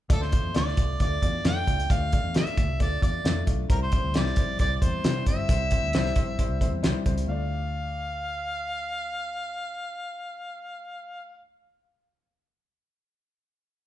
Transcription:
0.09 D2 A3 D4 F4 A4 D5, kick, closed hi-hat
0.22 C5, snare
0.31 A3 D4 F4 D5, kick, closed hi-hat
0.44 E2
0.54 D2 A3 D4 F4 D5, snare, closed hi-hat
0.68 snare
0.77 C2 A3 D4 F4 D5, kick, closed hi-hat
1.00 D2 A3 D4 F4 D5, kick, closed hi-hat
1.22 E2 A3 D4 F4 D5, kick, closed hi-hat
1.44 F2 A3 D4 F4 D5 G5, snare, closed hi-hat
1.67 C#2 A3 D4 F4 D5, kick, closed hi-hat
1.80 closed hi-hat
1.90 D2 A3 D4 F4 D5 F5, kick, closed hi-hat
2.12 A3 D4 F4 D5, kick, closed hi-hat
2.24 E2
2.34 A3 D4 F4 D5 E5, snare, closed hi-hat
2.47 closed hi-hat
2.57 D2 A3 D4 F4 D5, kick, closed hi-hat
2.68 C2
2.79 D2 A3 D4 F4 D5, kick, closed hi-hat
3.01 E2 A3 D4 F4 D5, kick, closed hi-hat
3.24 F2 A3 D4 F4 D5, snare, closed hi-hat
3.47 B1 A3 D4 F4 D5, kick, closed hi-hat
3.69 C2 G3 C4 E4 A#4 C5, kick, closed hi-hat
3.82 C5
3.92 G3 C4 E4 C5, kick, closed hi-hat
4.03 D2
4.14 C2 G3 C4 E4 C5 D5, snare, closed hi-hat
4.26 snare
4.36 A#1 G3 C4 E4 C5, kick, closed hi-hat
4.59 C2 G3 C4 E4 C5 D5, kick, closed hi-hat
4.76 D5
4.82 E2 G3 C4 E4 C5, kick, closed hi-hat
5.04 C3 G3 C4 E4 C5, snare, closed hi-hat
5.26 G1 G3 C4 E4 C5 E5, kick, closed hi-hat
5.49 C2 G3 C4 E4 C5, kick, closed hi-hat
5.71 G3 C4 E4 C5, kick, closed hi-hat
5.83 D2
5.93 C2 G3 C4 E4 C5, snare, closed hi-hat
6.06 snare
6.16 A#1 G3 C4 E4 C5, kick, closed hi-hat
6.39 G3 C4 E4 C5, kick, closed hi-hat
6.49 C2
6.61 D2 G3 C4 E4 C5, kick, closed hi-hat
6.72 E2
6.83 C2 G3 C4 E4 C5, snare, closed hi-hat
7.06 C#2 G3 C4 E4 C5, kick, closed hi-hat
7.18 closed hi-hat
7.27 D2 A3 D4 F4 F5
7.31 D5

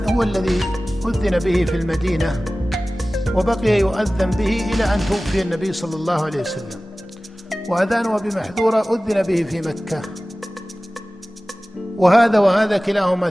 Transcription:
Already playing: G3 C4 D#4 F4 F#4 G4 A#4 C5
0.08 F1 G5, kick, shaker
0.21 cross-stick, mid tom, shaker
0.34 G3 C4 D#4 F4 A#4, shaker
0.48 F1, cross-stick, snare
0.61 G1 A#5, kick, clap, shaker
0.74 cross-stick, shaker
0.87 F1, open hi-hat, shaker
1.01 shaker
1.14 G1 G3 A#3 D4 F4 A4, kick, shaker
1.28 shaker
1.40 shaker
1.54 A#1, cross-stick, shaker
1.67 A#4, kick, shaker
1.81 shaker
1.93 A#1, cross-stick, shaker
2.07 G3 A#3 D4 F4 C5, cross-stick, shaker
2.20 G1 D5, kick, shaker
2.34 mid tom, shaker
2.46 G3 A#3 D4 F4 C5, cross-stick, shaker
2.60 A#1
2.73 G1 F5, kick, clap, shaker
2.87 shaker
3.00 A#1, cross-stick, open hi-hat, shaker
3.13 G1 C5, shaker
3.26 G1 G3 A#3 D4 F4 A#4 C5, kick, shaker
3.40 shaker
3.53 shaker
3.66 A#1, mid tom, shaker
3.79 kick, shaker
3.93 shaker
4.06 A#1 A#5, shaker
4.19 G3 A#3 D4 F4 A5, cross-stick, shaker
4.32 G1 A5, kick, shaker
4.46 cross-stick, shaker
4.58 G3 A#3 D4 F4 F5 A5, shaker
4.72 G1, cross-stick, snare, shaker
4.85 A#1 D5, kick, snare, shaker
4.99 G1, snare, shaker
5.12 snare, open hi-hat, shaker
5.26 G1, snare, shaker
5.37 G3 C4 D#4 F4 A#4, shaker
5.52 shaker
5.65 shaker
5.79 shaker
5.91 shaker
6.05 shaker
6.18 shaker
6.32 shaker
6.39 D5
6.44 C5, shaker
6.58 shaker
6.71 shaker
6.98 shaker
7.12 shaker
7.24 shaker
7.38 shaker
7.50 G3 C4 D#4 F4 G4 D#5, shaker
7.65 shaker
7.77 shaker
7.91 shaker
8.04 shaker
8.18 shaker
8.30 shaker
8.44 shaker
8.57 F5, shaker
8.71 shaker
8.83 shaker
9.10 G3 C4 D#4 F4 A#4, shaker
9.24 shaker
9.36 shaker
9.50 shaker
9.62 G3 A#3 D4 F4 A4, shaker
9.77 shaker
9.90 shaker
10.04 cross-stick, shaker
10.16 shaker
10.30 shaker
10.43 cross-stick, shaker
10.57 cross-stick, shaker
10.69 shaker
10.83 shaker
10.96 cross-stick, shaker
11.23 shaker
11.36 shaker
11.49 cross-stick, shaker
11.63 shaker
11.74 G3 A#3 D4 F4 A4

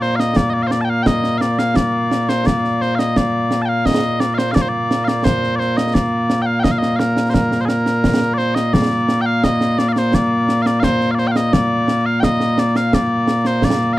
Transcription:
Already playing: A#2 A#3
0.02 C5, snare
0.16 D#5 F5, snare
0.36 D5, concert bass drum, snare
0.50 D5 D#5
0.63 F5
0.67 C5, snare
0.71 D5
0.81 G5 A5
0.90 F5
1.03 D#5 G5, concert bass drum, snare
1.24 snare
1.38 D5 F5, snare
1.59 F5, snare
1.76 D5, concert bass drum, snare
2.11 snare
2.29 C5, snare
2.46 D5, concert bass drum, snare
2.64 snare
2.81 C5, snare
2.95 D#5 F5, snare
3.16 D5, concert bass drum, snare
3.51 snare
3.62 G5 A5
3.69 F5
3.86 D#5, concert bass drum, snare
4.20 D5, snare
4.34 C5 F5
4.38 snare
4.51 D5 F5
4.56 concert bass drum, snare
4.61 C5
4.69 D5
4.91 snare
5.05 D5 F5, snare
5.24 C5, concert bass drum, snare
5.43 snare
5.56 C5 D5
5.60 snare
5.77 D#5, snare
5.94 D5, concert bass drum, snare
6.30 snare
6.42 G5
6.46 F5
6.60 G5
6.64 D#5, concert bass drum, snare
6.71 F5
6.78 D#5
6.82 snare
6.96 A#4 F5, snare
7.17 snare
7.30 C5
7.34 A#4, concert bass drum, snare
7.52 snare
7.61 C5
7.65 G#4 A#4, snare
7.86 snare
8.04 concert bass drum, snare
8.21 snare
8.34 D5
8.38 C5, snare
8.55 D#5, snare
8.74 D5, concert bass drum, snare
9.09 snare
9.21 G5
9.26 F5
9.44 D#5, concert bass drum, snare
9.61 snare
9.79 D5, snare
9.89 F5
9.93 D5, snare
9.98 C5
10.13 D5, concert bass drum, snare
10.49 snare
10.62 F5, snare
10.67 D5
10.80 C5 F5, concert bass drum, snare
11.01 snare
11.11 D5 F5
11.18 C5, snare
11.27 G5
11.31 F5
11.36 D#5, snare
11.53 D5, concert bass drum, snare
11.88 snare
12.06 F5
12.20 D#5 G5, concert bass drum, snare
12.40 snare
12.58 D5, snare
12.76 F5, snare
12.93 D5, concert bass drum, snare
13.28 snare
13.45 C5, snare
13.62 D5, concert bass drum, snare
13.80 snare
13.93 F5

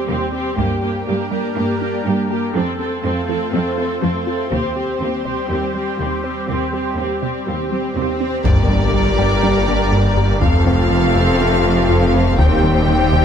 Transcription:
Already playing: G3 C4 G4 C5
0.09 D#2 C3 C4 G4
0.33 C4 G4
0.58 G2 G3 A#3 D4 G4 A#4, taiko
0.82 A#3 D4 G4
1.06 G2 A#3 G4
1.31 G3 A#3 G4
1.56 G2 A#3 D4 G4
1.81 A#3 D4 G4
2.05 G2 G3 A#3 G4
2.30 A#3 G4
2.55 F2 F3 A3 C4 F4 A4 C5
2.79 C4 A4
3.04 F2 C4 A4
3.28 F3 C4 A4
3.53 F2 C4 A4
3.77 C4 A4
4.02 F2 F3 C4 A4
4.27 C4 F4 A4
4.51 D#2 C3 G3 C4 G4, taiko
4.76 G3 C4 G4
5.01 D#2 C4 G4
5.25 C3 C4 G4, taiko
5.50 D#2 G3 C4 G4
5.74 G3 C4 G4
5.99 D#2 C3 C4 G4
6.24 C4 G4
6.48 D#2 C3 C4 G4, swell
6.73 G3 C4 G4
6.98 D#2 C4 G4
7.22 C3 C4 G4
7.47 D#2 G3 C4 G4
7.72 G3 C4 G4
7.96 D#2 C3 C4 G4
8.20 C4 G4
8.45 G1 G2 D3 G3 A#3 D4 G4 A#4 D5, taiko, impact
8.69 G3 D4
8.94 G3
9.18 G2 G3
9.43 G3 D4
9.68 G3 D4
9.92 G2 G3
10.17 G2 G4
10.41 F1 F2 C3 F3 A3 C4 F4 A4 C5 F5, taiko
10.66 F3 C4
10.91 F3
11.15 F2 F3
11.40 F3 C4
11.65 F3 C4
11.89 F2 F3
12.14 F2 F4
12.38 D#1 D#2 C3 D#3 G3 C4 G4 G5, taiko
12.63 D#3 G3
12.88 D#3
13.12 D#2 C3

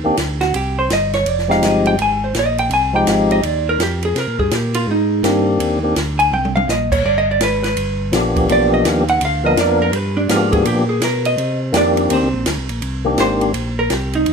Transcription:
0.04 D#2 D#3 A#3 C4 D4 G4
0.17 D2, snare, hi-hat pedal, ride
0.41 F#4, snare, ride
0.54 C2 G4, ride
0.79 C5
0.90 G1 D#5, snare, hi-hat pedal, ride
1.13 C#5, snare, ride
1.26 F1 D5, ride
1.39 snare
1.48 F3 G#3 C4 D#4 G4 F5, snare
1.62 G1 D#5, snare, hi-hat pedal, ride
1.86 G5, ride
1.98 G#1 G#5, ride
2.24 C5
2.35 A#1, snare, hi-hat pedal, ride
2.39 D#5
2.58 G5, ride
2.70 C2 G#5, ride
2.93 F3 G#3 C4 D#4 G4 G5
3.07 G#1 F5, snare, hi-hat pedal, ride
3.31 D#5, ride
3.43 D#2 D5, ride
3.69 A#4
3.79 F2 G4, snare, hi-hat pedal, ride
4.03 G#4, ride
4.15 C3 A#4, snare, ride
4.28 A#2
4.39 G2 G#4, kick
4.51 A#2 G4, snare, hi-hat pedal, ride
4.74 F4, ride
4.87 G#2 D#4
5.23 G2 D#3 A#3 C4 D4 G4, snare, hi-hat pedal, ride
5.59 D#2, ride
5.83 D#3 A#3 C4 D4 G4
5.96 D2, snare, hi-hat pedal, ride
6.19 G#5, ride
6.32 C2 G5, high tom
6.45 high tom
6.56 F5, high tom
6.68 A#1 D#5, snare, hi-hat pedal
6.92 C#5, kick, crash
7.05 G1 D5
7.18 D#5
7.31 D5
7.41 G#1 B4, snare, hi-hat pedal, ride
7.63 B4, snare, ride
7.76 G1, ride
8.12 A#1 F3 A#3 B3 D4 G4, snare, hi-hat pedal, ride
8.36 kick, ride
8.49 B1 F3 A#3 B3 D4 G4 D5, ride
8.74 D#5
8.84 D#2 F5, snare, hi-hat pedal, ride
9.08 F#5, ride
9.21 D2, ride
9.25 F5
9.44 F3 A#3 B3 D4 A#4 D#5
9.57 F2, snare, hi-hat pedal, ride
9.61 D5
9.82 A#4
9.92 G2 B4, ride
10.17 D4
10.29 G#2 F3 A#3 B3 D4 F4 G4, snare, hi-hat pedal, ride
10.53 G#4, kick, ride
10.65 A#2 G4, ride
10.89 G#4
11.01 B2 A#4, snare, hi-hat pedal, ride
11.25 D#5, ride
11.37 C3, ride
11.72 F2 D#3 A#3 C4 D4 G4, snare, hi-hat pedal, ride
11.77 D4 D5
11.97 ride
12.10 D#2 C4 C5, ride
12.22 C2
12.33 A#1
12.46 D2, snare, hi-hat pedal, ride
12.58 C2
12.69 A#1, ride
12.82 C2, ride
13.05 D#3 A#3 C4 D4 G4
13.18 G#1 C5, snare, hi-hat pedal, ride
13.41 ride
13.54 A#1, ride
13.79 A#4
13.90 C2 G4, snare, hi-hat pedal, ride
14.13 D#4, ride
14.26 D#2, ride

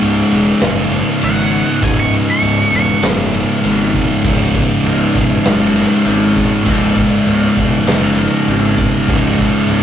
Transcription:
Already playing: C#2 G#2 C#3
0.01 C#1, ride
0.31 E1, ride
0.61 F#1 C#2 G#2, snare, ride
0.65 C#3
0.91 ride
1.08 snare
1.21 G#1 F#5, ride
1.52 ride
1.82 C#1 C#2 G#2 C#3 G#5, kick, ride
1.99 C#6
2.13 ride
2.30 C#6
2.42 C#1, ride
2.72 E1, ride
2.76 C#6
3.03 F#1 C#2 G#2 C#3, snare, ride
3.33 ride
3.49 snare
3.64 G#1, ride
3.94 kick, ride
4.24 C#1 C#2 G#2 C#3, kick, crash
4.55 kick, ride
4.83 C#1, ride
5.15 E1, kick, ride
5.45 F#1 C#2 G#2 C#3, snare, ride
5.76 ride
5.92 snare
6.05 G#1, ride
6.36 kick, ride
6.65 C#1 C#2 G#2 C#3, kick, ride
6.96 kick, ride
7.26 C#1, ride
7.57 E1, kick, ride
7.86 F#1 C#2 G#2, snare, ride
7.91 C#3
8.18 ride
8.47 G#1, ride
8.78 kick, ride
9.08 C#1 C#2 G#2 C#3, kick, ride
9.38 kick, ride
9.69 C#1, ride

